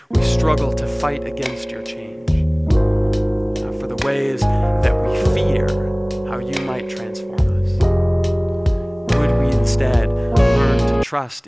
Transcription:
0.11 A#3 F4
0.15 A#1 G#4 C5, kick, closed hi-hat
0.21 C#5
0.58 closed hi-hat
1.00 closed hi-hat
1.43 finger snap, closed hi-hat
1.86 closed hi-hat
2.28 D#2, kick, closed hi-hat
2.67 G#3 D#4, kick
2.71 G#1 F4 F#4 A#4, closed hi-hat
2.76 C5
3.13 closed hi-hat
3.56 closed hi-hat
3.98 finger snap, muted fingered electric bass stroke, closed hi-hat
4.41 G#1 D#5 G#5, closed hi-hat
4.63 C5 F5
4.83 A#4 D#5, kick, closed hi-hat
5.05 F#4 C5
5.21 G3 F#4
5.26 G1 A4 A#4, kick, closed hi-hat
5.32 B4 C#5
5.68 closed hi-hat
6.11 closed hi-hat
6.53 finger snap, closed hi-hat
6.96 closed hi-hat
7.38 F#1, kick, closed hi-hat
7.79 F1 F3 F4 G4 G#4, kick, closed hi-hat
7.84 D#5
8.24 closed hi-hat
8.66 kick, closed hi-hat
9.07 A#1 A#3 F4 G#4 B4, closed hi-hat
9.12 D5, finger snap
9.52 G#1, closed hi-hat
9.94 kick, closed hi-hat
10.32 G#3 A#3 C#4 F4
10.36 A#1 G#4 A#4 C#5, kick, closed hi-hat, crash
10.42 C#5
10.79 G#4, closed hi-hat

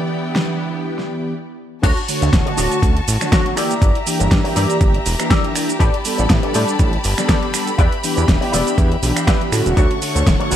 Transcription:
Already playing: E3 B3 D4 E4 G4 D5 G5
0.36 snare
0.99 snare
1.83 D2 D4 F#4 A4 C#5 A5 C#6, kick, closed hi-hat, crash, shaker
1.97 closed hi-hat
2.08 D3 A3 F#4 C#5, muted clean electric guitar stroke, open hi-hat, shaker
2.21 D2, muted clean electric guitar stroke, closed hi-hat, shaker
2.33 D1, muted clean electric guitar stroke, kick, snare, closed hi-hat, shaker
2.46 D3 A3 F#4, muted clean electric guitar stroke, closed hi-hat
2.57 D1 D4 F#4 A4 C#5, open hi-hat, shaker
2.72 closed hi-hat, shaker
2.82 D2 D3 C#4 F#4, kick, closed hi-hat, shaker
2.96 muted clean electric guitar stroke, closed hi-hat
3.08 A1, open hi-hat, shaker
3.20 D3 A3 F#4 C#5, finger snap, muted clean electric guitar stroke, snare, closed hi-hat, shaker
3.31 D4 F#4 A4 C#5, finger snap, kick, snare, closed hi-hat, shaker
3.46 closed hi-hat
3.56 E3 A#3 D4 E4 G4 A#4 D5 E5 A#5, finger snap, open hi-hat, shaker
3.71 closed hi-hat, shaker
3.82 G1, kick, closed hi-hat, shaker
3.95 closed hi-hat
4.06 E3 A#3 D4 G4, muted clean electric guitar stroke, open hi-hat, shaker
4.20 G1, muted clean electric guitar stroke, closed hi-hat, shaker
4.31 G2, muted clean electric guitar stroke, kick, snare, closed hi-hat, shaker
4.44 E3 A#3 D4 G4, muted clean electric guitar stroke, open hi-hat
4.55 G2 E4 G4 A#4 D5, snare, open hi-hat, shaker
4.70 closed hi-hat, shaker
4.80 G1 E3 A#3 D4 G4, kick, closed hi-hat, shaker
4.94 muted clean electric guitar stroke, closed hi-hat
5.06 E1, open hi-hat, shaker
5.19 E3 A#3 D4 G4, finger snap, muted clean electric guitar stroke, closed hi-hat, shaker
5.30 E4 G4 A#4 D5, finger snap, kick, snare, closed hi-hat, shaker
5.44 closed hi-hat
5.54 E3 A#3 D4 G4, finger snap, muted clean electric guitar stroke, open hi-hat, shaker
5.69 closed hi-hat, shaker
5.79 A1 G4 A4 B4 D5 A5 B5, kick, closed hi-hat, shaker
5.94 closed hi-hat
6.04 G3 B3 D4 A4, muted clean electric guitar stroke, open hi-hat, shaker
6.18 A1, muted clean electric guitar stroke, closed hi-hat, shaker
6.29 A2, muted clean electric guitar stroke, kick, snare, closed hi-hat, shaker
6.43 G3 B3 D4 A4, muted clean electric guitar stroke, closed hi-hat
6.54 A2 G4 A4 B4 D5, open hi-hat, shaker
6.68 closed hi-hat, shaker
6.79 A1 G3 B3 D4 A4, kick, closed hi-hat, shaker
6.92 muted clean electric guitar stroke, closed hi-hat
7.04 G1, open hi-hat, shaker
7.17 G3 B3 D4 A4, finger snap, muted clean electric guitar stroke, snare, closed hi-hat, shaker
7.29 G4 A4 B4 D5, finger snap, kick, snare, closed hi-hat, shaker
7.43 closed hi-hat
7.53 G3 B3 D4 A4, finger snap, muted clean electric guitar stroke, open hi-hat, shaker
7.67 closed hi-hat, shaker
7.78 E2 E4 G4 B4 D5 E5, kick, closed hi-hat, shaker
7.92 closed hi-hat
8.03 E3 B3 D4 G4, muted clean electric guitar stroke, open hi-hat, shaker
8.16 E2, muted clean electric guitar stroke, closed hi-hat, shaker
8.28 E1, muted clean electric guitar stroke, kick, snare, closed hi-hat, shaker
8.41 E3 B3 D4 G4, muted clean electric guitar stroke, open hi-hat
8.52 E1 E4 G4 B4 D5, snare, open hi-hat, shaker
8.67 closed hi-hat, shaker
8.78 E2 E3 B3 D4 G4, kick, closed hi-hat, shaker
8.91 muted clean electric guitar stroke, closed hi-hat
9.03 B1 E3 B3 D4 G4, open hi-hat, shaker
9.16 finger snap, muted clean electric guitar stroke, closed hi-hat, shaker
9.27 E4 G4 B4 D5, finger snap, kick, snare, closed hi-hat, shaker
9.41 E3 B3 D4 G4, closed hi-hat
9.52 A2 D3 A3 C#4 F#4, finger snap, muted clean electric guitar stroke, open hi-hat, shaker
9.66 E1, closed hi-hat, shaker
9.76 D2 D4 F#4 A4 C#5 F#5 C#6, kick, closed hi-hat, shaker
9.91 closed hi-hat
10.01 D3 A3 F#4 C#5, muted clean electric guitar stroke, open hi-hat, shaker
10.15 D2, muted clean electric guitar stroke, closed hi-hat, shaker
10.26 D1, muted clean electric guitar stroke, kick, snare, closed hi-hat, shaker
10.39 D3 A3 F#4 C#5, muted clean electric guitar stroke, closed hi-hat
10.51 D1 D4 F#4 A4, open hi-hat, shaker

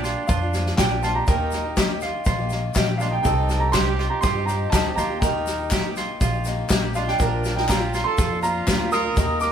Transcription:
Already playing: A#1 A#3 D4 F4 G5
0.04 F4, snare, shaker
0.27 F2 D4 F4 F5, kick, snare, shaker
0.42 A#3 D4 F4
0.54 F3 A#3 D4 F4, snare, shaker
0.66 snare
0.77 A#1 A#2 F3 A#3 D4 F4 G4 G5, kick, snare, clap, shaker
0.89 A#3 D4 F4
1.02 F3 A#3 D4 F4 A5, snare, shaker
1.14 D4 F4 G4 A#5
1.19 A#3
1.27 D#2 D#3 A#3 D#4 G4 A#4 G5, kick, snare, shaker
1.51 D#3 A#3 D#4, snare, shaker
1.56 G4
1.64 A#3 D#4 G4
1.76 D#3 A#3 D#4 G4, kick, snare, clap, shaker
1.89 A#3 D#4 G4
2.01 F4, snare, shaker
2.25 A#1 F4, kick, snare, shaker
2.39 A#3 D#4 G4
2.50 D#3 A#3 D#4 G4, snare, shaker
2.74 A#1 D#3 A#3 D#4 G4, kick, snare, clap, shaker
2.87 A#3 D#4 G4
2.98 D#3 A#3 D4 D#4 F4 F5, snare, shaker
3.02 G4
3.10 D#4 G4 G5
3.14 A#3 D#4
3.21 C2 C3 D#3 D#4 G5, kick, shaker
3.25 C4 D#4 G4 A4, snare
3.48 D#3 C4 D#4 G4, snare, shaker
3.60 D#4 G4 A#5
3.64 C4
3.72 C3 D#3 C4 D#4 G4 C6, kick, snare, clap, shaker
3.77 G4
3.86 C4 D#4 G4
3.99 F4, snare
4.09 G4 A#5
4.21 G2 F4 G4 C6, kick, snare, shaker
4.35 C4 D#4 G4
4.45 D#3 C4 D#4 G4 A#5, snare, shaker
4.50 G4
4.70 D2 C3 D#3 D#4 G4 A5, kick, snare, clap, shaker
4.74 C4 D#4 G4
4.95 D#2 D#3 A#3 D#4 F4 G4 A#5, snare, shaker
5.00 G4
5.10 A#3 D#4 G4
5.20 D#3 A#3 D#4 G4 A#4 G5, kick, snare, shaker
5.47 snare, shaker
5.59 A#3 D#4 G4
5.71 D#3 A#3 D#4 G4, kick, snare, clap, shaker
5.83 A#3 D#4 G4
5.96 F4, snare, shaker
6.21 A#1 F4, kick, snare, shaker
6.33 A#3 D#4 G4
6.44 D#3 A#3 D#4 G4, snare, shaker
6.69 A#1 D#3 A#3 D#4 G4, kick, snare, clap, shaker
6.82 A#3 D#4 G4
6.93 D#3 A#3 D4 D#4 F4 G4 F5, snare, shaker
7.06 A#3 D4 D#4 G4 G5, snare
7.18 A#1 A#2 F3 A#3 D4 F4 A#4, kick, snare, shaker
7.44 snare, shaker
7.54 A#3 D4 D#4 F4 G5, snare
7.68 A#2 F3 A#3 D4 F4 G4 A#5, kick, snare, clap, shaker
7.79 A#3 D4 F4
7.93 F4, snare, shaker
8.04 A4 C6
8.18 F2 F4, kick, snare, shaker
8.29 A#3 D4 F4
8.41 F3 A#3 D4 F4 A#5, snare, shaker
8.67 D2 A#2 F3 A#3 D4 F4 G4, kick, snare, clap, shaker
8.91 F3 A#3 D4 F4 A#4 D#6, snare, shaker
9.03 A#3 D4 F4
9.15 D#2 D#3 A#3 D#4 G4 A#4, kick, snare, shaker
9.40 A#4 D6, snare, shaker

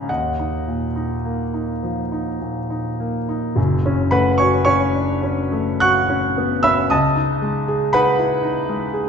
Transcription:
Already playing: G#2 F3 C#4 D#4 F5 F#5 G#5 A#5
0.09 D#2 D#5 F#5
0.39 D#4
0.68 A#2
0.96 D#4
1.25 A#3
1.54 D#4
1.83 F3
2.12 D#4
2.41 A#2
2.70 D#4
3.00 A#3
3.29 D#4
3.56 F#1 F#2
3.86 C#4
4.11 A3 B4 F#5 B5
4.38 F#4 C#5 G#5 C#6
4.65 C#4 C#5 G#5 C#6
4.94 D4
5.23 C#4
5.52 A3
5.80 F#4 F#5 C#6 F#6
6.09 C#4
6.38 B3
6.63 C#4 E5 B5 E6
6.90 C#2 D#5 A5 D#6
7.16 D#4
7.42 G#3
7.68 G#4
7.93 D#4 B4 F#5 B5
8.18 E4
8.43 D#4
8.69 G#3
8.94 G#4

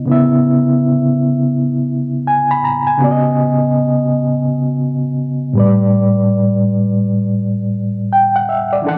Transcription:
0.05 C#3 B3
0.09 E4 E5
2.27 G#5
2.51 B5
2.64 A#5
2.87 G#5
2.98 C#3 B3
3.02 F#4 D5
3.11 D#5
5.53 A2 G3
5.58 B4 D5
8.13 G5
8.36 F#5
8.49 E5
8.73 D5
8.82 E3 D4
8.86 A4 F#5

